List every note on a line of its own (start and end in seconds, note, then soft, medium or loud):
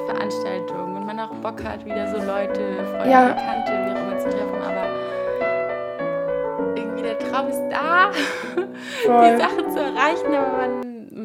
0.08 0.58 A2 soft
0.08 1.27 D4 soft
0.08 0.69 B4 medium
0.69 1.18 D3 soft
0.69 1.30 A4 medium
1.30 1.79 A2 soft
1.30 1.87 C#4 soft
1.90 2.38 G2 soft
1.90 3.05 B3 soft
1.90 2.15 E5 medium
2.20 2.35 D5 medium
2.35 2.50 C#5 medium
2.50 2.97 G2 soft
2.50 2.75 B4 medium
2.79 2.94 D5 medium
2.94 3.09 E5 medium
3.08 3.55 A#2 medium
3.08 3.63 C#4 soft
3.08 3.38 F#5 medium
3.37 3.52 G5 medium
3.53 3.67 F#5 medium
3.66 4.13 B2 soft
3.66 4.78 B3 soft
3.66 3.95 E5 medium
3.95 4.10 D5 medium
4.11 4.25 C#5 medium
4.25 4.71 F#2 medium
4.25 4.54 B4 medium
4.53 4.68 D5 medium
4.69 4.83 E5 medium
4.83 5.29 B2 medium
4.83 5.37 B3 soft
4.83 5.07 D5 medium
5.11 5.26 C#5 medium
5.27 5.41 B4 medium
5.41 5.88 B2 soft
5.41 5.95 B3 soft
5.41 5.70 E5 medium
5.69 5.94 D5 medium
5.99 6.47 E3 medium
5.99 6.55 C#4 soft
5.99 6.28 C#5 medium
6.28 6.43 B4 medium
6.44 6.59 A4 medium
6.58 7.07 F#2 soft
6.58 7.15 C#4 soft
6.58 6.84 A#4 medium
6.89 7.04 B4 medium
7.03 7.18 C#5 medium
7.20 7.63 B2 soft
7.20 7.69 B3 soft
7.20 7.69 D4 soft
7.20 7.81 C#5 medium
7.81 8.24 F#2 soft
7.81 7.90 B4 soft
7.91 7.98 C#5 soft
7.99 8.07 B4 soft
8.07 8.15 C#5 soft
8.15 8.39 B4 soft
8.43 8.86 B1 soft
9.04 9.52 D3 soft
9.04 9.33 F#4 medium
9.04 9.30 B4 medium
9.35 9.49 F#4 soft
9.35 9.50 A4 medium
9.51 9.65 E4 medium
9.51 9.65 G4 medium
9.64 10.12 F#3 soft
9.64 9.93 D4 soft
9.64 9.90 F#4 medium
9.95 10.09 F#4 soft
9.95 10.09 A4 medium
10.10 10.24 G4 soft
10.10 10.25 B4 medium
10.24 10.72 C#3 soft
10.24 10.38 A4 medium
10.24 10.39 C#5 medium
10.39 10.53 F#4 medium
10.39 10.54 A4 medium
10.54 10.82 G4 medium
10.54 10.79 B4 medium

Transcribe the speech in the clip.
Veranstaltungen und man auch Bock hat, wieder so Leute, Freunde, Ja. Bekannte, wie auch immer zu treffen. Aber irgendwie der Traum ist da, Voll. die Sache zu erreichen, aber man,